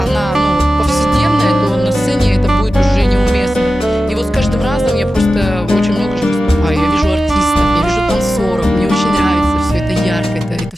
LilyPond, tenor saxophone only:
\new Staff \with { instrumentName = "Tenor saxophone" } { \time 4/4 \key ees \major \tempo 4 = 112 c'8 d'4 d'4. c'8 ces'8~ | ces'8 d'8 des'8 b4 b8 a8 aes8~ | aes8 c'8 bes8 r4 aes8 ces'8 bes8~ | bes8 d'8 ees'8 d'4 f'8 c'8 bes8~ |
bes8 d'4. ees'4. r8 | }